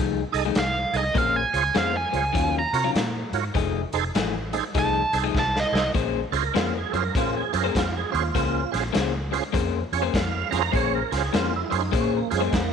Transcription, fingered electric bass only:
Already playing: C2
0.34 C2
0.56 C2
0.93 C2
1.15 A#1
1.54 C#2
1.76 F2
2.13 C#2
2.35 D#2
2.73 C3
2.95 A#2
3.33 G#2
3.55 F1
3.93 F1
4.15 A1
4.75 C2
5.13 C2
5.35 C2
5.72 C2
5.95 A#1
6.32 C#2
6.55 F2
6.93 F#2
7.15 A#2
7.54 F#2
7.75 F2
8.14 D#2
8.35 C#2
8.73 A#1
8.96 C#2
9.54 F2
9.92 F2
10.14 F2
10.52 F2
10.74 A#1
11.12 C#2
11.34 F2
11.72 F#2
11.93 A#2
12.32 F#2
12.53 F2

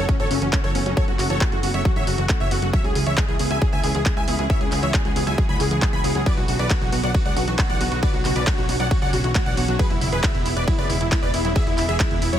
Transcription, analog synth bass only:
0.20 G#1
0.31 F#1
0.42 F#1
0.64 F#1
0.75 F#1
0.86 F#1
1.08 F#1
1.19 F#1
1.30 F#1
1.52 F#1
1.63 F#1
1.74 F#1
1.96 G#1
2.07 F#1
2.18 F#1
2.40 F#1
2.51 F#1
2.62 F#1
2.84 C#2
2.95 C#2
3.07 C#2
3.29 C#2
3.40 C#2
3.51 C#2
3.73 D2
3.84 C#2
3.95 C#2
4.17 C#2
4.28 C#2
4.39 C#2
4.61 C#2
4.72 C#2
4.83 C#2
5.05 C#2
5.16 C#2
5.27 C#2
5.49 D2
5.60 C#2
5.71 C#2
5.93 C#2
6.04 C#2
6.15 C#2
6.37 B1
6.48 B1
6.59 B1
6.81 B1
6.92 B1
7.04 B1
7.25 C#2
7.36 B1
7.48 B1
7.70 B1
7.81 B1
7.92 B1
8.14 B1
8.25 B1
8.36 B1
8.58 B1
8.69 B1
8.80 B1
9.02 C#2
9.13 B1
9.24 B1
9.46 B1
9.57 B1
9.68 B1
9.90 E1
10.01 E1
10.12 E1
10.35 E1
10.46 E1
10.57 E1
10.79 F#1
10.90 E1
11.01 E1
11.23 E1
11.34 E1
11.45 E1
11.67 E1
11.78 E1
11.89 E1
12.11 E1
12.22 E1
12.33 E1

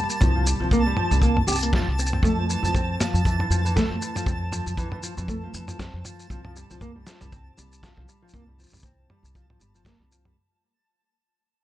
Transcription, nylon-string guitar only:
Already playing: G3
0.21 F3
0.35 F3
0.47 G3
0.61 F3
0.72 A#3
0.86 G3
0.98 F3
1.12 G3
1.23 A#3
1.48 G4
1.62 A#3
1.73 F3
1.99 C4
2.13 C4
2.24 A3
2.38 F3
2.49 E3
2.64 F3
2.74 C4
3.00 F3
3.25 E3
3.39 E3
3.50 F3
3.65 E3
3.76 A3
3.90 F3
4.01 E3
4.15 F3
4.27 C4
4.52 F3
4.77 E3
4.92 E3
5.03 F3
5.17 E3
5.28 A3
5.43 F3
5.55 E3
5.69 F3
5.80 C4
6.05 F3
6.30 F3
6.45 F3
6.56 G3
6.70 F3
6.82 A#3
6.95 G3
7.07 F3
7.21 G3
7.32 C4
7.57 G3
7.83 F3
7.97 F3
8.08 G3
8.22 F3
8.34 A#3
8.47 G3
8.59 F3
8.73 G3
8.84 C4
9.10 G3
9.35 F3
9.49 F3
9.61 G3
9.75 F3
9.86 A#3
10.00 G3
10.11 F3
10.25 G3

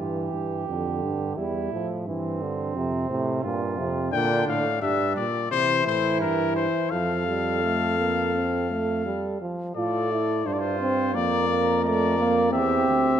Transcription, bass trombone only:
0.00 G2
0.33 G2
0.68 F2
1.03 G2
1.37 E2
1.72 A2
2.07 G2
2.76 F2
3.10 A2
3.43 G2
3.79 F2
4.13 A#2
4.48 A2
4.82 G2
5.17 A#2
5.51 C3
5.86 A2
6.22 G2
6.93 F2
9.76 A2
10.47 G2
11.16 F2
12.54 E2
12.88 D2

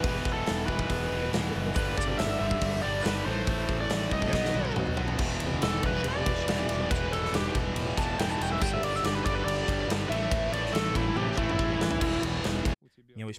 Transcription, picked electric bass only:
0.04 E1
0.25 E1
0.49 E1
0.68 E1
0.90 E1
1.12 E1
1.33 E1
1.55 F#1
1.76 G1
1.98 G1
2.19 G1
2.41 G1
2.62 G1
2.84 G1
3.05 G1
3.26 A1
3.47 A1
3.69 A1
3.90 A1
4.12 C2
4.33 B1
4.54 B1
4.76 B1
4.97 B1
5.20 E1
5.40 E1
5.63 E1
5.84 E1
6.04 E1
6.27 E1
6.47 E1
6.70 E1
6.91 E1
7.11 E1
7.32 E1
7.55 E1
7.75 E1
7.98 E1
8.18 E1
8.40 E1
8.62 G1
8.82 G1
9.03 G1
9.26 G1
9.45 G1
9.68 G1
9.87 G1
10.09 A1
10.31 A1
10.52 A1
10.73 A1
10.95 A1
11.16 A1
11.38 A1
11.59 A1
11.80 A1
12.01 E1
12.22 E1
12.44 E1
12.65 E1

